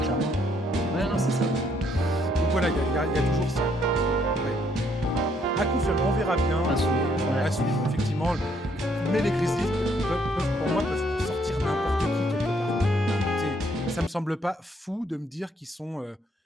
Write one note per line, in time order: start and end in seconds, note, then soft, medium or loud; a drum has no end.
0.00 0.19 D#2 medium
0.00 0.22 G#2 medium
0.00 0.32 D#3 medium
0.00 0.22 F3 medium
0.00 0.32 G#3 medium
0.00 0.18 A#3 medium
0.00 0.22 A#3 medium
0.00 0.32 A#3 medium
0.00 0.18 C4 medium
0.00 0.22 C4 medium
0.00 0.32 C4 medium
0.00 0.18 D#4 medium
0.00 0.18 F4 medium
0.00 0.32 F4 medium
0.20 0.33 F3 medium
0.20 0.34 A#3 medium
0.20 0.35 C4 medium
0.20 0.35 D#4 medium
0.20 muted upright bass stroke soft
0.20 snare medium
0.33 0.62 G2 soft
0.33 0.73 G2 medium
0.33 0.62 F3 soft
0.33 0.61 F3 medium
0.33 0.60 G3 medium
0.33 0.62 A#3 soft
0.33 0.60 A#3 medium
0.33 0.60 C#4 medium
0.33 0.63 C#4 soft
0.33 kick soft
0.33 ride medium
0.61 0.98 G3 medium
0.61 0.98 A#3 medium
0.61 0.99 C#4 medium
0.61 0.98 D#4 loud
0.73 1.13 F2 medium
0.73 1.02 G2 medium
0.73 0.99 F3 medium
0.73 1.03 F3 medium
0.73 0.99 G3 medium
0.73 0.99 A#3 medium
0.73 1.03 A#3 medium
0.73 0.99 C#4 medium
0.73 1.03 C#4 medium
0.73 0.99 F4 medium
0.73 kick soft
0.73 snare soft
0.73 hi-hat pedal medium
0.73 ride medium
1.01 1.82 G3 medium
1.01 1.82 A#3 medium
1.01 1.82 E4 loud
1.01 1.82 F4 medium
1.01 kick medium
1.14 1.53 C3 medium
1.14 1.42 C3 medium
1.14 1.43 E3 medium
1.14 1.43 A#3 medium
1.14 1.43 C#4 medium
1.28 snare medium
1.41 1.92 C#3 medium
1.41 1.92 A#3 medium
1.41 1.93 C4 medium
1.41 1.93 C#4 medium
1.41 1.93 E4 medium
1.41 snare loud
1.53 1.67 E2 medium
1.53 1.82 C3 medium
1.53 1.83 E3 medium
1.53 1.83 A#3 medium
1.53 1.83 C#4 medium
1.53 snare medium
1.53 hi-hat pedal medium
1.67 1.81 C2 medium
1.81 1.94 A#1 medium
1.81 kick medium
1.81 crash medium
1.94 2.34 F2 medium
1.94 2.19 D#3 medium
1.94 2.23 F3 soft
1.94 2.19 G3 medium
1.94 2.23 G#3 medium
1.94 2.20 A#3 medium
1.94 2.19 D4 loud
1.94 2.24 D#4 soft
1.94 2.24 G4 medium
1.94 kick soft
2.21 2.62 G3 medium
2.21 2.61 G#3 medium
2.21 2.62 C4 medium
2.21 2.61 D#4 medium
2.35 2.74 D#2 medium
2.35 2.63 F3 medium
2.35 2.63 G#3 medium
2.35 2.64 D#4 medium
2.35 2.64 G4 medium
2.35 kick soft
2.35 hi-hat pedal medium
2.35 ride medium
2.49 snare soft
2.62 3.13 F3 medium
2.62 2.75 G#3 medium
2.62 3.13 G#3 medium
2.62 3.13 C4 medium
2.62 2.75 C4 medium
2.62 2.75 D#4 medium
2.62 3.13 D#4 medium
2.62 2.75 F4 medium
2.62 3.13 G4 medium
2.62 snare soft
2.62 ride medium
2.75 3.14 D2 medium
2.75 3.02 D#3 medium
2.75 3.03 F3 medium
2.75 3.04 G#3 medium
2.75 3.02 G#3 medium
2.75 3.01 C4 medium
2.75 3.04 D#4 medium
2.75 3.01 G4 medium
2.75 3.05 G4 medium
2.75 kick soft
3.02 3.42 D#3 medium
3.02 3.42 C4 medium
3.02 3.42 G4 medium
3.02 3.42 G#4 medium
3.15 3.54 C2 medium
3.15 3.43 F3 medium
3.15 3.40 F3 medium
3.15 3.44 G#3 medium
3.15 3.40 G#3 medium
3.15 3.40 C4 soft
3.15 3.44 D#4 medium
3.15 3.40 D#4 medium
3.15 3.44 G4 medium
3.15 3.40 G4 medium
3.15 kick soft
3.15 hi-hat pedal medium
3.15 ride medium
3.42 ride medium
3.55 3.94 A#1 medium
3.55 3.83 A#2 soft
3.55 3.68 G#3 medium
3.55 3.84 G#3 soft
3.55 3.85 C4 soft
3.55 3.68 D4 loud
3.55 3.85 D4 medium
3.55 3.68 F4 medium
3.55 3.68 A#4 loud
3.55 kick soft
3.55 ride medium
3.82 4.19 G#3 medium
3.82 4.20 D4 medium
3.82 4.19 F4 loud
3.82 4.19 A#4 loud
3.82 ride soft
3.95 4.35 G1 medium
3.95 4.24 A#2 medium
3.95 4.24 G#3 medium
3.95 4.24 C4 medium
3.95 4.25 D4 medium
3.95 kick soft
3.95 hi-hat pedal medium
3.95 ride medium
4.22 4.35 G#3 medium
4.22 4.34 D4 medium
4.22 4.35 F4 medium
4.22 4.35 C5 loud
4.35 4.75 G#1 medium
4.35 4.64 A#2 medium
4.35 4.73 F3 medium
4.35 4.64 G#3 medium
4.35 4.73 C4 medium
4.35 4.65 C4 medium
4.35 4.73 D4 medium
4.35 4.65 D4 medium
4.35 4.73 G#4 medium
4.35 kick soft
4.35 ride medium
4.75 5.15 A#1 medium
4.75 5.04 A#2 medium
4.75 5.05 G#3 medium
4.75 5.05 C4 medium
4.75 5.05 D4 medium
4.75 kick soft
4.75 snare soft
4.75 hi-hat pedal medium
4.75 ride medium
5.03 5.15 F3 medium
5.03 5.15 A#3 medium
5.03 5.15 C4 medium
5.03 5.15 D#4 medium
5.03 5.16 G4 medium
5.03 kick medium
5.03 ride medium
5.15 5.41 D#2 medium
5.15 5.44 D#3 soft
5.15 5.27 G3 medium
5.15 5.45 G3 soft
5.15 5.27 A#3 medium
5.15 5.27 C4 medium
5.15 5.45 C4 medium
5.15 5.28 D#4 loud
5.15 5.45 F4 medium
5.15 kick soft
5.15 ride medium
5.42 5.80 G3 loud
5.42 5.80 A#3 medium
5.42 5.80 C4 loud
5.42 5.80 F4 loud
5.42 muted upright bass stroke soft
5.56 5.95 D2 medium
5.56 5.84 D#3 medium
5.56 5.85 G3 medium
5.56 5.85 C4 medium
5.56 5.85 F4 medium
5.56 kick soft
5.56 hi-hat pedal medium
5.56 ride medium
5.83 6.20 F3 loud
5.83 6.20 A#3 loud
5.83 6.20 C4 loud
5.83 6.20 G4 loud
5.83 kick medium
5.96 6.21 C2 medium
5.96 6.25 D#3 soft
5.96 6.25 G3 soft
5.96 6.25 C4 medium
5.96 6.26 F4 medium
5.96 kick soft
5.96 ride medium
6.23 6.61 G3 medium
6.23 6.61 A#3 medium
6.23 6.60 C4 medium
6.23 6.61 F4 loud
6.23 muted upright bass stroke soft
6.37 6.76 D#2 loud
6.37 6.65 D#3 medium
6.37 6.65 G3 medium
6.37 6.65 C4 medium
6.37 6.66 F4 medium
6.37 kick soft
6.37 hi-hat pedal medium
6.37 ride medium
6.64 6.76 F3 medium
6.64 6.77 G3 medium
6.64 6.76 G#3 medium
6.64 6.77 A#3 medium
6.64 6.77 C4 medium
6.64 6.76 C4 medium
6.64 6.77 D#4 loud
6.64 6.77 D#4 medium
6.64 6.76 G4 medium
6.64 ride medium
6.77 7.16 F2 medium
6.77 7.04 D#3 loud
6.77 7.05 F3 soft
6.77 7.01 F3 medium
6.77 7.05 G#3 medium
6.77 7.03 G#3 loud
6.77 7.01 G#3 medium
6.77 7.03 C4 loud
6.77 7.01 C4 medium
6.77 7.06 D#4 medium
6.77 7.02 D#4 medium
6.77 7.04 G4 loud
6.77 7.02 G4 medium
6.77 7.06 G4 medium
6.77 kick soft
6.77 ride medium
7.04 7.16 G#3 medium
7.04 7.17 C4 medium
7.04 7.16 D#4 medium
7.04 7.17 F4 loud
7.17 7.56 G2 loud
7.17 7.45 F3 medium
7.17 7.44 G3 medium
7.17 7.43 G#3 medium
7.17 7.45 G#3 medium
7.17 7.43 C4 medium
7.17 7.44 D#4 medium
7.17 7.46 D#4 medium
7.17 7.46 G4 medium
7.17 kick soft
7.17 hi-hat pedal medium
7.17 ride medium
7.44 7.94 F3 medium
7.44 7.94 G#3 medium
7.44 7.94 C4 medium
7.44 7.94 D4 medium
7.57 7.96 A#2 medium
7.57 7.86 A#2 soft
7.57 7.82 F3 medium
7.57 7.82 G#3 medium
7.57 7.86 G#3 medium
7.57 7.82 C4 medium
7.57 7.82 D4 medium
7.57 7.87 D4 medium
7.57 7.82 G4 medium
7.57 7.87 G4 medium
7.57 mid tom soft
7.72 mid tom medium
7.85 mid tom loud
7.97 8.36 G#2 medium
7.97 8.26 A#2 medium
7.97 8.26 G#3 medium
7.97 8.27 D4 medium
7.97 8.27 G4 medium
7.97 snare medium
7.97 hi-hat pedal medium
8.25 kick medium
8.25 crash medium
8.38 8.77 F2 medium
8.38 8.66 A#2 medium
8.38 8.57 F3 medium
8.38 8.67 F3 medium
8.38 8.67 A3 medium
8.38 8.57 A#3 medium
8.38 8.57 D4 medium
8.38 8.68 D4 medium
8.38 8.57 A4 medium
8.38 kick soft
8.65 kick soft
8.78 9.17 A1 medium
8.78 9.06 A#2 medium
8.78 9.07 F3 medium
8.78 9.07 A3 medium
8.78 9.07 D4 medium
8.78 kick soft
8.78 hi-hat pedal medium
8.78 ride medium
8.82 9.09 C#4 medium
9.05 9.17 F3 medium
9.05 9.17 A#3 medium
9.05 9.17 C4 medium
9.05 9.17 D4 medium
9.05 9.25 D4 medium
9.05 9.17 A4 medium
9.05 ride soft
9.18 9.57 F1 medium
9.18 9.47 A#2 medium
9.18 9.47 F3 soft
9.18 9.47 A3 medium
9.18 9.48 D4 soft
9.18 kick soft
9.18 ride medium
9.24 9.65 F4 medium
9.44 9.54 F3 medium
9.44 9.53 A#3 medium
9.44 9.53 D4 medium
9.44 9.53 A4 medium
9.58 9.97 G1 medium
9.58 9.87 A#2 medium
9.58 9.87 F3 medium
9.58 9.88 A3 medium
9.58 9.88 D4 medium
9.58 kick soft
9.58 hi-hat pedal medium
9.58 ride medium
9.64 10.05 A4 medium
9.72 snare soft
9.86 snare soft
9.86 ride soft
9.98 10.37 A1 medium
9.98 10.27 A2 soft
9.98 10.28 G3 soft
9.98 10.28 C4 medium
9.98 10.28 D#4 soft
9.98 kick soft
9.98 snare soft
9.98 ride medium
10.03 10.45 G4 medium
10.26 kick medium
10.38 10.52 C2 medium
10.38 10.68 A2 medium
10.38 10.68 G3 medium
10.38 10.68 C4 medium
10.38 kick soft
10.38 hi-hat pedal medium
10.38 ride medium
10.42 10.68 C#4 medium
10.42 10.69 D#4 medium
10.52 10.65 A1 medium
10.65 10.78 G1 medium
10.65 10.74 D3 medium
10.65 10.78 F#3 medium
10.65 10.75 A3 medium
10.65 10.78 A3 medium
10.65 10.74 C4 medium
10.65 10.78 C4 medium
10.65 10.78 D4 medium
10.65 10.75 F#4 loud
10.65 10.79 F#4 medium
10.65 snare soft
10.70 10.86 D#4 medium
10.79 11.18 D2 medium
10.79 11.08 D3 soft
10.79 11.08 A3 medium
10.79 11.09 C4 medium
10.79 kick soft
10.79 ride medium
10.83 11.09 F#4 medium
10.83 11.27 F#4 medium
11.19 11.33 F#2 medium
11.19 11.48 D3 medium
11.19 11.49 A3 medium
11.19 11.49 C4 medium
11.19 11.49 F#4 medium
11.19 kick soft
11.19 hi-hat pedal medium
11.19 ride medium
11.26 11.67 A4 medium
11.33 11.46 D2 medium
11.47 11.59 C2 medium
11.60 11.73 G2 medium
11.60 11.88 G2 medium
11.60 12.21 D3 medium
11.60 11.89 F3 soft
11.60 12.21 G3 medium
11.60 12.22 A#3 medium
11.60 11.89 A#3 medium
11.60 11.89 D4 medium
11.60 12.21 F4 loud
11.60 kick soft
11.60 ride medium
11.65 12.07 G4 medium
11.73 11.86 F2 medium
11.86 11.99 D2 medium
12.00 12.29 G2 medium
12.00 12.39 A2 medium
12.00 12.29 F3 medium
12.00 12.29 A#3 medium
12.00 12.29 D4 medium
12.00 kick soft
12.00 hi-hat pedal medium
12.00 ride medium
12.06 12.33 C#4 medium
12.31 12.47 D4 medium
12.39 12.68 G2 soft
12.39 12.79 A#2 medium
12.39 12.69 F3 medium
12.39 12.69 A#3 medium
12.39 12.70 D4 medium
12.39 kick soft
12.39 ride medium
12.46 12.86 F4 medium
12.67 12.79 F3 medium
12.67 12.79 A3 medium
12.67 12.79 A#3 medium
12.67 12.80 D4 medium
12.67 12.80 G4 medium
12.80 13.19 G2 loud
12.80 13.09 G2 medium
12.80 13.09 F3 medium
12.80 13.10 A#3 medium
12.80 13.10 D4 medium
12.80 kick soft
12.80 hi-hat pedal medium
12.80 ride medium
12.84 13.23 G#4 medium
13.07 13.16 D#3 medium
13.07 13.16 G#3 medium
13.07 13.16 C4 medium
13.07 13.16 F4 loud
13.07 snare medium
13.07 ride soft
13.20 13.59 F2 medium
13.20 13.49 F2 soft
13.20 13.49 D#3 soft
13.20 13.82 F3 medium
13.20 13.82 G#3 medium
13.20 13.50 G#3 soft
13.20 13.83 C4 medium
13.20 13.50 C4 soft
13.20 13.83 D#4 medium
13.20 13.83 G5 medium
13.20 kick soft
13.20 ride medium
13.26 13.61 G#4 medium
13.60 13.73 D#2 medium
13.60 13.89 F2 medium
13.60 13.90 D#3 medium
13.60 13.90 G#3 medium
13.60 13.90 C4 medium
13.60 kick soft
13.60 hi-hat pedal medium
13.60 ride medium
13.73 13.85 C2 medium
13.73 snare soft
13.86 13.99 G#1 medium
13.86 snare soft
13.98 14.07 E2 medium
13.98 14.07 E3 medium
13.98 14.07 G#3 medium
13.98 14.07 D4 medium
13.98 14.07 F#4 medium
13.98 kick soft
13.98 ride medium
14.03 14.07 G#3 medium